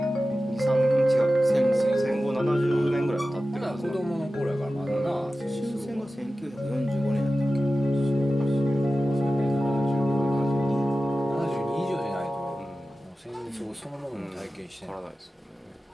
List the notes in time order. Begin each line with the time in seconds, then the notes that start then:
Already playing: C#3 G#3
0.00 A#3 D#5
0.15 C#5
0.30 G#3
0.59 C#3 C5
0.67 C5
0.75 C5
0.83 C5
0.89 C#4 C5
0.99 C5
1.06 C5
1.14 C5
1.19 F4 C5
1.29 C5
1.35 C5
1.43 C5
1.49 G#3 C5
1.57 C5
1.64 C5
1.72 C5
1.79 A#3 C5
1.93 G#4
2.08 G#3
2.39 C#3 F4
2.47 F4
2.55 F4
2.64 F4
2.71 C#4 F4
2.80 F4
2.87 F4
2.95 F4
3.02 F4
3.35 G#3
3.68 A#3
3.85 G4
4.01 G#3
4.34 C#3 G#4
4.69 C#4
4.87 C5
5.04 F4
5.41 G#3 A#4
5.79 A#3
6.18 G#3
6.57 C#3 C#5
6.65 C#3 C#5
6.73 C#3 C#5
6.81 C#3 C#5
6.88 G#3 C#5
6.92 C#3 C#5
6.97 G#3
7.01 C#3 G#3 C#5
7.09 C#3 C#5
7.13 G#3 C#5
7.18 C#3 C#4
7.23 G#3 C#4 C#5
7.28 C#3 G#3
7.32 C#4 C#5
7.37 C#3 G#3 C#5
7.42 C#3 C#4
7.47 G#3 F4 C#5
7.51 C#3 C#4 C#5
7.58 C#3 G#3 C#4 F4
7.62 F4 C#5
7.67 C#3 G#3 C#4 C#5
7.72 F4
7.76 C#3 G#3 C#4 F4 C#5
7.82 G#3 C#4 F4 G#4 C#5
7.88 C#3 C#4 G#4 C#5
7.92 C#3 G#3 F4 G#4
7.99 C#4 F4 C#5
8.03 C#3 G#3 C#4 G#4 C#5
8.07 F4 G#4
8.12 C#3 G#3 C#4 F4 A#4 C#5
8.17 G#4 C#5
8.21 C#3 G#3 C#4 F4 G#4 A#4
8.27 G#3 F4 G#4 A#4 C#5
8.31 C#3 C#4 C#5
8.36 G#3 C#4 F4 G#4 A#4
8.40 C#3 C#5
8.44 G#3 C#4 F4 G#4 A#4
8.49 C#3 A#4 C#5
8.53 C#3 G#3 C#4 F4 G#4
8.59 C#4 F4 G#4 A#4 C#5
8.66 C#3 G#3 F4 G#4 A#4 C#5
8.70 C#4 G#4
8.75 C#3 G#3 C#4 F4 A#4 C#5
8.81 C#3 G#3 F4 G#4 A#4 C#5 F5
8.87 C#4 G#4 F5
8.91 C#3 G#3 F4 G#4 A#4 C#5
8.96 C#4 F4 A#4 C#5 F5
9.02 C#3 G#3 C#4 G#4 A#4 F5
9.06 F4 G#4 C#5
9.11 C#3 G#3 C#4 F4 A#4 C#5 F5
9.16 C#4 G#4 A#4 F5
9.21 C#3 G#3 F4 G#4 C#5 G#5
9.26 C#3 G#3 C#4 F4 A#4 C#5 F5 G#5
9.31 G#4 A#4 F5 G#5
9.35 C#3 C#4 F4 G#4 C#5
9.39 G#3 C#4 A#4 F5 G#5
9.44 F4 G#4 C#5 G#5
9.48 C#3 G#3 C#4 F4 A#4 F5
9.52 G#4 A#4 C#5 G#5
9.56 C#3 G#3 C#4 F4 G#4 F5 G#5
9.60 A#4 C#5 F5 A#5
9.65 C#3 G#3 C#4 F4 G#4 C#5 G#5 A#5
9.71 C#3 G#3 C#4 F4 G#4 A#4 F5 G#5 A#5
9.76 A#4 C#5 F5
9.80 C#3 G#3 C#4 F4 G#4 C#5 G#5 A#5
9.84 F4 G#4 A#4 F5 G#5 A#5
9.89 C#3 G#3 C#4 C#5 F5 G#5
9.94 C#4 F4 G#4 A#4 F5 A#5
9.99 C#3 G#3 F4 G#4 A#4 C#5 G#5 A#5 C#6
10.04 C#4 F5 G#5 C#6
10.08 C#3 G#3 F4 G#4 A#4 C#5 F5 G#5 A#5 C#6
10.14 G#3 C#4 F4 G#4 A#4 C#5 F5 A#5 C#6
10.19 C#3 G#4 G#5
10.23 G#3 C#4 F4 A#4 C#5 F5 G#5 A#5 C#6
10.28 C#3 C#4 F4 G#4 A#4 C#5 G#5 A#5 C#6
10.32 G#3 G#4 F5
10.37 C#3 C#4 F4 A#4 C#5 F5 G#5 A#5 C#6
10.41 G#3 G#4 G#5 A#5 C#6
10.46 C#3 C#4 F4 G#4 A#4 C#5 F5 A#5 C#6
10.50 G#3 A#4 G#5
10.55 C#4 F4 G#4 C#5 F5 G#5 A#5 C#6
10.59 G#3 C#4 F4 G#4 A#4 F5 G#5 A#5 C#6
10.63 C#5 C#6
10.67 G#3 C#4 F4 G#4 A#4 C#5 F5 G#5 A#5
10.73 G#4 A#4 F5 G#5 C#6
10.78 G#3 C#4 F4 C#5 A#5 C#6
10.82 G#4 A#4 F5 G#5 A#5 C#6
10.87 C#4 F4 G#4 A#4 C#5 G#5
10.91 F4 F5 A#5 C#6
10.95 C#4 G#4 A#4 C#5 F5 G#5
11.00 C#4 F4 G#4 C#5 G#5 A#5 C#6
11.06 F4 A#4 F5 A#5 C#6
11.10 C#4 G#4 A#4 C#5 F5 G#5 A#5 C#6
11.16 F4 G#4 C#5 F5 G#5 A#5 C#6
11.20 A#4 G#5
11.24 F4 G#4 A#4 C#5 F5 A#5 C#6
11.30 F4 G#4 C#5 F5 G#5 A#5 C#6
11.34 A#4 G#5 C#6
11.39 F4 G#4 C#5 F5 A#5 C#6
11.44 F4 G#4 A#4 F5 G#5 A#5
11.48 A#4 C#5 G#5 C#6
11.53 G#4 F5 A#5 C#6
11.57 G#4 A#4 C#5 G#5 A#5
11.61 F5 G#5 C#6
11.65 G#4 A#4 C#5 A#5 C#6
11.69 A#4 C#5 F5 G#5
11.74 G#4 F5 G#5 A#5 C#6
11.79 A#4 C#5 F5 A#5 C#6
11.85 A#4 C#5 G#5 C#6
11.89 F5 G#5 A#5 C#6
11.95 A#4 C#5 F5 G#5 A#5 C#6
12.02 A#4 C#5 F5 G#5 A#5 C#6
12.09 A#4 C#5 F5 G#5 A#5 C#6
12.15 G#5 A#5 C#6
12.19 C#5 F5 G#5 C#6
12.25 C#5 F5 A#5 C#6
12.29 G#5 A#5
12.34 C#5 F5 G#5 C#6
12.39 C#5 F5 A#5 C#6
12.44 G#5 A#5 C#6